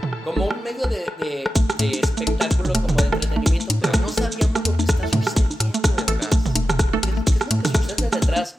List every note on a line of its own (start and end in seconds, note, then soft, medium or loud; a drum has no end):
0.00 1.08 E4 medium
0.00 1.08 A4 medium
0.00 1.08 A5 medium
0.00 mid tom medium
0.13 cross-stick soft
0.36 0.46 A1 medium
0.36 0.44 E3 loud
0.36 0.44 A3 medium
0.36 0.44 A4 loud
0.36 low bongo medium
0.51 cross-stick medium
0.84 0.94 C2 medium
0.84 cross-stick soft
1.08 cross-stick medium
1.22 cross-stick medium
1.46 cross-stick medium
1.55 1.65 A1 loud
1.55 1.59 A3 loud
1.55 kick loud
1.55 low bongo soft
1.55 shaker medium
1.70 cross-stick medium
1.70 shaker soft
1.79 1.89 A2 loud
1.79 1.83 A3 medium
1.79 closed hi-hat medium
1.93 closed hi-hat soft
1.93 low bongo soft
1.93 shaker soft
2.03 kick loud
2.03 cross-stick soft
2.03 cross-stick loud
2.03 shaker medium
2.17 2.20 A3 loud
2.17 shaker soft
2.27 2.37 A1 medium
2.27 2.35 E3 medium
2.27 2.35 A3 medium
2.27 2.35 A4 loud
2.27 closed hi-hat medium
2.27 low bongo soft
2.41 2.44 A3 medium
2.41 cross-stick medium
2.41 shaker soft
2.51 kick loud
2.51 shaker medium
2.65 2.72 A1 medium
2.65 mid tom medium
2.65 low bongo soft
2.65 shaker soft
2.74 3.18 E1 loud
2.74 2.78 A3 loud
2.74 cross-stick soft
2.74 closed hi-hat loud
2.89 mid tom loud
2.89 shaker soft
2.98 3.02 A3 medium
2.98 kick loud
2.98 cross-stick medium
2.98 low bongo soft
2.98 shaker medium
3.12 3.18 E3 medium
3.12 3.18 A3 medium
3.12 3.18 A4 loud
3.12 cross-stick medium
3.22 3.40 A1 medium
3.22 closed hi-hat medium
3.36 3.39 A3 loud
3.36 low bongo soft
3.46 3.56 A1 loud
3.46 kick loud
3.46 cross-stick soft
3.46 shaker medium
3.60 3.63 A3 medium
3.60 shaker soft
3.70 3.80 A2 medium
3.70 closed hi-hat loud
3.70 low bongo soft
3.84 cross-stick medium
3.84 closed hi-hat soft
3.84 mid tom loud
3.84 shaker soft
3.94 3.98 A3 loud
3.94 kick loud
3.94 cross-stick loud
3.94 shaker medium
4.08 low bongo soft
4.08 shaker soft
4.17 4.27 A1 medium
4.17 4.25 E3 loud
4.17 4.25 A3 medium
4.17 4.21 A3 medium
4.17 4.25 A4 loud
4.17 cross-stick soft
4.17 closed hi-hat loud
4.32 shaker soft
4.41 kick loud
4.41 low bongo soft
4.41 shaker medium
4.55 4.58 A3 loud
4.55 cross-stick medium
4.55 shaker soft
4.65 5.08 E2 loud
4.65 closed hi-hat loud
4.79 4.82 A3 medium
4.79 low bongo soft
4.79 shaker soft
4.89 kick loud
4.89 cross-stick soft
4.89 cross-stick loud
4.89 shaker medium
5.03 5.08 E3 medium
5.03 5.08 A3 medium
5.03 5.08 A4 medium
5.13 5.23 A2 medium
5.13 5.17 A3 loud
5.13 closed hi-hat medium
5.13 mid tom loud
5.13 low bongo soft
5.27 cross-stick medium
5.27 shaker soft
5.36 5.46 A1 loud
5.36 5.40 A3 medium
5.36 kick loud
5.36 shaker medium
5.51 low bongo soft
5.51 shaker soft
5.60 5.70 A2 loud
5.60 cross-stick soft
5.60 closed hi-hat loud
5.74 5.77 A3 loud
5.74 closed hi-hat soft
5.74 shaker soft
5.84 kick loud
5.84 cross-stick medium
5.84 low bongo soft
5.84 shaker medium
5.98 6.01 A3 medium
5.98 cross-stick medium
5.98 shaker soft
6.08 6.18 A1 loud
6.08 6.16 E3 medium
6.08 6.16 A3 medium
6.08 6.16 A4 loud
6.08 closed hi-hat loud
6.22 low bongo soft
6.22 shaker soft
6.32 6.36 A3 loud
6.32 kick loud
6.32 cross-stick soft
6.32 shaker medium
6.46 6.53 A1 medium
6.46 mid tom medium
6.46 shaker soft
6.55 6.99 E1 loud
6.55 6.59 A3 medium
6.55 closed hi-hat loud
6.55 low bongo soft
6.70 cross-stick medium
6.70 mid tom loud
6.70 shaker soft
6.79 kick loud
6.79 cross-stick medium
6.79 shaker medium
6.93 6.99 E3 medium
6.93 6.96 A3 loud
6.93 6.99 A3 medium
6.93 6.99 A4 loud
6.93 low bongo soft
7.03 7.21 A1 medium
7.03 cross-stick soft
7.03 closed hi-hat loud
7.17 7.20 A3 medium
7.27 7.37 A1 loud
7.27 kick loud
7.27 low bongo soft
7.27 shaker medium
7.41 cross-stick medium
7.41 shaker soft
7.51 7.61 A2 medium
7.51 7.55 A3 loud
7.51 closed hi-hat loud
7.65 cross-stick medium
7.65 closed hi-hat soft
7.65 mid tom medium
7.65 low bongo soft
7.65 shaker soft
7.74 7.78 A3 medium
7.74 kick loud
7.74 cross-stick soft
7.74 cross-stick loud
7.74 shaker medium
7.89 shaker soft
7.98 8.08 A1 loud
7.98 closed hi-hat medium
7.98 low bongo soft
8.12 8.15 A3 loud
8.12 cross-stick medium
8.12 shaker soft
8.22 kick loud
8.22 shaker medium
8.36 8.39 A3 medium
8.36 low bongo soft
8.36 shaker soft